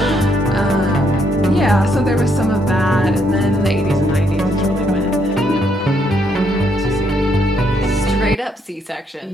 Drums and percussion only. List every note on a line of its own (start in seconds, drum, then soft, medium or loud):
0.09 low bongo medium
0.09 shaker soft
0.21 shaker medium
0.33 shaker soft
0.46 shaker medium
0.58 shaker soft
0.70 shaker medium
0.82 shaker soft
0.95 shaker soft
1.07 shaker soft
1.19 shaker medium
1.32 shaker soft
1.44 shaker medium
1.56 low bongo medium
1.56 shaker soft
1.69 shaker medium
1.81 shaker soft
1.93 shaker medium
2.05 low bongo medium
2.05 shaker soft
2.18 shaker medium
2.30 shaker soft
2.42 shaker medium
2.55 shaker soft
2.67 shaker medium
2.79 shaker soft
2.92 shaker soft
3.04 low bongo medium
3.04 shaker soft
3.16 shaker medium
3.29 low bongo medium
3.29 shaker soft
3.41 shaker medium
3.53 shaker soft
3.65 shaker medium
3.78 shaker soft
3.90 shaker medium
4.02 low bongo medium
4.02 shaker soft
4.15 shaker medium
4.27 shaker soft
4.39 shaker medium
4.51 shaker soft
4.64 shaker medium
4.76 shaker soft
4.88 shaker soft
5.01 shaker soft
5.13 shaker medium
5.25 shaker soft
5.37 shaker medium
5.50 low bongo medium
5.50 shaker soft
5.62 shaker medium
5.74 shaker soft
5.87 shaker medium
5.99 low bongo medium
5.99 shaker soft
6.11 shaker medium
6.23 shaker soft
6.36 shaker medium
6.48 shaker soft
6.60 shaker medium
6.72 shaker soft
6.85 shaker soft
6.97 low bongo medium
6.97 shaker soft
7.09 shaker medium
7.21 low bongo medium
7.21 shaker soft
7.34 shaker medium
7.46 shaker soft
7.59 shaker medium
7.71 shaker soft
7.83 shaker medium
7.95 low bongo medium
7.95 shaker soft
8.08 shaker medium
8.20 shaker soft
8.32 shaker medium